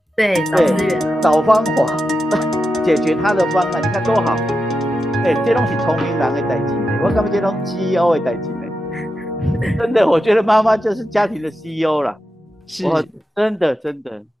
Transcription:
0.35 D#3 A#3 F#4 A#4 A#5, closed hi-hat
0.46 closed hi-hat
0.57 A#3 D#5, closed hi-hat
0.68 closed hi-hat
0.79 F#4, closed hi-hat
0.90 closed hi-hat
1.01 D#4 F#4, closed hi-hat
1.22 A#3, closed hi-hat
1.33 closed hi-hat
1.44 A#3
1.55 closed hi-hat
1.66 D#3 A#5, closed hi-hat
1.77 closed hi-hat
1.88 D#5, closed hi-hat
1.99 closed hi-hat
2.09 D#3 A#5, closed hi-hat
2.20 closed hi-hat
2.31 A#3 D#5, closed hi-hat
2.42 closed hi-hat
2.53 F#4, closed hi-hat
2.64 closed hi-hat
2.75 D#4 F#4, closed hi-hat
2.96 A#3, closed hi-hat
3.07 closed hi-hat
3.18 A#3
3.29 closed hi-hat
3.40 D#3 A#5, closed hi-hat
3.51 closed hi-hat
3.62 D#5, closed hi-hat
3.72 closed hi-hat
3.83 A#2 C#3 G#3 F4 G#5, closed hi-hat
3.94 closed hi-hat
4.05 A#3 C#5, closed hi-hat
4.15 closed hi-hat
4.27 F4 A#4, closed hi-hat
4.38 closed hi-hat
4.49 F4 G#4, closed hi-hat
4.70 C#4, closed hi-hat
4.81 closed hi-hat
4.92 A#3
5.03 closed hi-hat
5.14 A#2 G#5, closed hi-hat
5.25 closed hi-hat
5.36 C#5, closed hi-hat
5.46 closed hi-hat
5.57 A#2 G#5, closed hi-hat
5.68 closed hi-hat
5.79 A#3 C#5, closed hi-hat
5.90 closed hi-hat
6.00 F4 A#4, snare, clap, closed hi-hat
6.12 closed hi-hat
6.22 F4 G#4, closed hi-hat
6.30 closed hi-hat
6.37 closed hi-hat
6.44 C#4
6.66 A#3
6.88 A#2 G#5
7.03 F#3 A#3
7.07 D#3 A#3 D#4 F#4 A#4, kick, crash
7.11 D#4
7.15 F#4

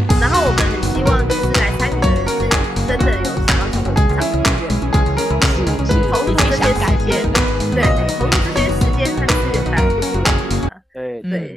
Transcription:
Already playing: swell
0.09 B1 D#3 F#3 B3 F#4 G#4, kick, closed hi-hat, crash, sub drop
0.22 B1, closed hi-hat
0.33 D#4 F#4, open hi-hat
0.46 B1 F#4, closed hi-hat
0.59 F#1 D#4, kick, clap, closed hi-hat
0.71 closed hi-hat
0.83 F#1 B3, open hi-hat
0.95 F#1 D#4, closed hi-hat
1.06 B1 B3 A#4, kick, closed hi-hat
1.19 B1, closed hi-hat
1.30 D#4 B4, open hi-hat
1.43 B1 F#4, closed hi-hat
1.55 B1 D#4, kick, clap, closed hi-hat
1.67 B1, closed hi-hat
1.80 B1 B3, open hi-hat
1.92 B1 D#4, closed hi-hat
2.02 F#2 C#3 F#3 A#3 C#5, kick, closed hi-hat
2.16 F#1, closed hi-hat
2.27 C#4 A#4, open hi-hat
2.40 F#1 F#4, closed hi-hat
2.51 F#1 C#4 G#4, kick, clap, closed hi-hat
2.64 closed hi-hat
2.76 F#1 A#3, open hi-hat
2.88 E1 C#4, closed hi-hat
2.99 F#1 A#3 F#4, kick, closed hi-hat
3.13 F#1, closed hi-hat
3.25 C#4, open hi-hat
3.37 F#1 F#4, kick, closed hi-hat
3.49 F#1 C#4, kick, clap, closed hi-hat
3.61 F#1, closed hi-hat
3.73 F#1 A#3, open hi-hat
3.85 F#1 C#4, closed hi-hat
3.96 C#2 E3 G#3 C#4 G#4, kick, closed hi-hat
4.09 C#2, closed hi-hat
4.20 C#4 E4, open hi-hat
4.34 C#2 E4, closed hi-hat
4.46 B1 C#4, kick, clap, closed hi-hat
4.58 closed hi-hat
4.70 B1 G#3, open hi-hat
4.82 B1 C#4, closed hi-hat
4.93 C#2 G#3 G#4, kick, closed hi-hat
5.06 C#2, closed hi-hat
5.17 C#4 A#4, open hi-hat
5.30 C#2 E4, closed hi-hat
5.42 C#2 C#4, kick, clap, closed hi-hat
5.55 C#2, closed hi-hat
5.67 C#2 G#3, open hi-hat
5.79 C#2 C#4, closed hi-hat
5.89 G#2 D#3 G#3 B3 B4, kick, closed hi-hat
6.03 G#1, closed hi-hat
6.13 B3 B4, open hi-hat
6.27 G#1 D#4, closed hi-hat
6.38 G#1 B3 G#4, kick, clap, closed hi-hat
6.51 closed hi-hat
6.62 G#1 G#3 G#4, clap, open hi-hat
6.76 F#1 B3, closed hi-hat
6.88 G#1 G#3, kick, closed hi-hat
7.00 G#1, closed hi-hat
7.10 B3 A#4, open hi-hat
7.24 G#1 D#4, kick, closed hi-hat
7.34 G#1 B3 B4, kick, clap, closed hi-hat
7.48 G#1, closed hi-hat
7.60 G#2 G#3, open hi-hat
7.72 D#2 B3, closed hi-hat
7.83 B1 F#3 B3 F#4 D#5, kick, closed hi-hat
7.97 B1, closed hi-hat
8.09 D#4, open hi-hat
8.21 B1 F#4, closed hi-hat
8.33 F#1 D#4, kick, clap, closed hi-hat
8.45 closed hi-hat
8.56 F#1 B3 C#5, open hi-hat
8.69 F#1 D#4, closed hi-hat
8.81 B1 B3, kick, closed hi-hat
8.93 B1, closed hi-hat
9.05 D#4, open hi-hat
9.17 B1 F#4, closed hi-hat
9.28 B1 D#4 B4, kick, clap, closed hi-hat
9.42 B1, closed hi-hat
9.54 B1 B3, open hi-hat
9.66 B1 D#4, closed hi-hat
9.77 F#2 C#3 F#3 A#3 A#4, kick, closed hi-hat
9.90 F#1, closed hi-hat
10.02 C#4, open hi-hat
10.14 F#1 F#4, closed hi-hat
10.25 F#1 C#4 G#4, kick, clap, closed hi-hat
10.39 closed hi-hat
10.51 F#1 A#3, open hi-hat
10.63 E1 C#4, closed hi-hat

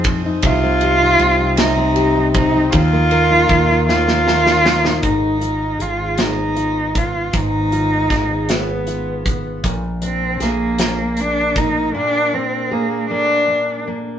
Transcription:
Already playing: F2 F3 C4 D#4 G#4
0.04 C4, kick, ride
0.26 D#4
0.42 C2 C3 F4, kick, ride
0.64 C4
0.81 G4, ride
1.01 D#4
1.19 C2 C4, ride
1.40 D#4
1.57 C3 D#4, snare, ride
1.77 C4
1.96 G4, ride
2.16 D#4
2.34 C4 D#4, kick, ride
2.54 D#4
2.72 D#2 D#3 F4, kick, ride
2.93 A#3
3.11 A#4, ride
3.31 D#4
3.49 D#2 A#3, kick, ride
3.70 D#4
3.89 D#3 F4, snare
4.07 A#3, snare
4.27 A#4, snare
4.45 D#4, snare
4.64 A#3, snare
4.83 D#4, snare
5.03 G#1 G#2 D#4, kick, closed hi-hat
5.41 F4, closed hi-hat
5.79 G#1 F4 G#4, closed hi-hat
6.18 B3 D#4, snare, closed hi-hat
6.56 F4, closed hi-hat
6.95 B3 F4, kick, closed hi-hat
7.33 G#1 G#2 D#4, kick, closed hi-hat
7.72 F4, closed hi-hat
8.10 G#1 G#4, kick, snare, closed hi-hat
8.49 B3, snare, closed hi-hat
8.87 F4, closed hi-hat
9.26 B3, kick, closed hi-hat
9.64 A#1 A#2, kick, closed hi-hat
10.02 C4 D4, closed hi-hat
10.40 A#1 A#3 G#4, snare, closed hi-hat
10.78 A#3, snare, closed hi-hat
11.17 D4, closed hi-hat
11.56 A#3 D#4, kick, closed hi-hat
11.95 A#2 D4
12.33 C4 D4
12.71 A#3 G#4
13.11 A#3 D4
13.48 D4
13.87 A#3

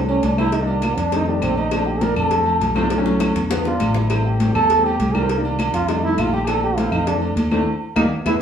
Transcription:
Already playing: C2
0.00 E3 G3 A3 D4
0.07 C#4, high conga, low agogo
0.23 C2 D4, cowbell, high conga, low agogo
0.37 E3 G3 A3 C4 E4, high conga, low agogo, claves
0.45 E3 G3 A3 C4
0.52 D#4, cowbell, high conga
0.60 D#3 G3 A#3 D4
0.67 G3, high conga, low agogo
0.82 A#3, cowbell, high conga, low agogo, claves
0.97 F2 D4, cowbell, high conga
1.12 D#3 G3 A3 C4 D#4, cowbell, high conga, low agogo
1.26 D#3 G3 A3 D4, high conga
1.42 A#1 C4, cowbell, high conga, low agogo, claves
1.57 D#4, high conga, low agogo
1.71 D3 F3 A3 C4 D4, cowbell, high conga, low agogo, claves
1.87 G4, high conga
2.01 D3 F3 A3 D4 A#4, cowbell, high conga, low agogo
2.16 F2 A4, low conga, low agogo, claves
2.31 cowbell, high conga, low conga
2.38 D3 F3 A3 C4
2.46 high conga, low agogo
2.61 B1, cowbell, high conga, low timbale, low agogo
2.75 D3 F3 A3 C4, high conga, low agogo, claves
2.83 D3 F3 A3 D4
2.90 cowbell, high bongo
2.97 D3 F#3 A3 C#4
3.05 high bongo, high conga, low agogo
3.20 cowbell, high bongo, high conga, low agogo, claves
3.35 E2, cowbell, low bongo, high conga
3.50 D3 F3 G#3 B3, cowbell, low bongo, high conga, low agogo
3.65 D3 F3 G#3 D4 F4, low bongo, high conga
3.80 A1, cowbell, low bongo, high conga, low agogo, claves
3.94 E4, low bongo, low agogo
4.09 E3 G3 A3 C4, cowbell, high conga, low agogo, claves
4.25 G4, high conga
4.39 E3 G3 A3 C4, cowbell, high conga, low agogo
4.55 E2 A4, low conga, low agogo, claves
4.70 cowbell, high conga
4.77 E3 G3 A3 C4
4.85 G4, high conga, low agogo
4.99 C2, cowbell, high conga, low agogo
5.14 E3 G3 A3 D4 A#4, high conga, low agogo, claves
5.22 E3 G3 A3 C4
5.29 cowbell, high conga
5.37 D#3 G3 A#3 D4
5.44 high conga, low agogo
5.59 cowbell, high conga, low agogo, claves
5.73 F2 F4, cowbell, high conga
5.88 D#3 G3 A3 D4 D#4, cowbell, high conga, low agogo
6.03 D#3 G3 A3 D#4 E4, high conga
6.17 A#1 F4, cowbell, high conga, low timbale, low agogo, claves
6.33 G4, high conga, low agogo
6.47 E3 A3 C4 D4 A4, cowbell, high conga, low agogo, claves
6.63 G4, high conga
6.77 E3 A3 C4 E4 F4, cowbell, high conga, low agogo
6.92 F2 D#4, low conga, low agogo, claves
7.07 D4, cowbell, high conga, low conga
7.14 E3 A3 C4 D4
7.22 high conga, low agogo
7.36 D#2, cowbell, high conga, low agogo
7.51 E3 A3 C4 D4, high conga, low agogo, claves
7.59 E3 A3 C4 E4
7.96 D#2 D#3 G3 A#3 D#4, cowbell, high conga, high timbale, claves
8.26 E2 E3 G#3 B3 E4, cowbell, high conga, high timbale, claves

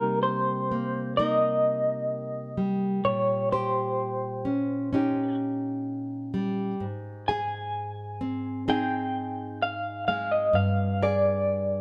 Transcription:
Already playing: C3 G3 A#3 D#4 A#4
0.23 C5
0.71 A#3
1.17 A#3 D#4 A#4 D#5
2.57 G3
3.05 A#2 C#5
3.52 G4 C5
4.45 C#4
4.93 C#4 D#4 G4
6.34 G3
6.80 G#2
7.28 G#4 G#5
8.21 C4
8.68 C4 D#4 G#4 G5
9.62 F5
10.08 G#3 F5
10.31 D#5
10.53 G2 F5
11.02 G#4 D5

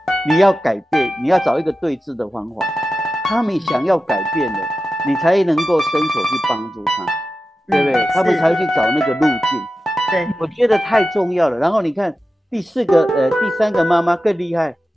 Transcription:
0.08 F#5
0.30 A5
0.93 G5
1.35 G5
2.61 A5
2.77 A5
2.83 A5
2.92 A5
2.99 A5
3.05 A5
3.14 A5
3.25 C#6
3.68 C#6
4.09 A5
4.18 A5
4.25 A5
4.33 A5
4.40 A5
4.48 A5
4.54 A5
4.63 A5
4.70 A5
4.78 A5
4.85 A5
4.92 A5
5.00 A5
5.07 A5
5.15 A5
5.22 A5
5.58 D6
5.79 D6
5.87 D6
5.95 D6
6.02 D6
6.10 D6
6.17 D6
6.24 D6
6.33 D6
6.44 B5
6.87 B5
7.08 A5
7.72 G5
7.94 F#5
8.02 F#5
8.09 F#5
8.18 F#5
8.25 F#5
8.32 F#5
8.39 F#5
8.47 F#5
8.54 F#5
8.61 F#5
8.69 F#5
8.76 F#5
8.83 F#5
9.01 E5
9.22 F#5
9.43 B5
9.86 A5
9.97 B5
10.08 A5
10.72 G5
10.94 F#5
12.89 G4
13.09 A4
13.31 B4
13.74 B4

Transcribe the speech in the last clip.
你要改变，你要找一个对峙的方法。他们想要改变的，你才能够伸手去帮助他，对不对？他们才会去找那个路径。对，我觉得太重要了。然后你看第四个，呃，第三个妈妈更厉害，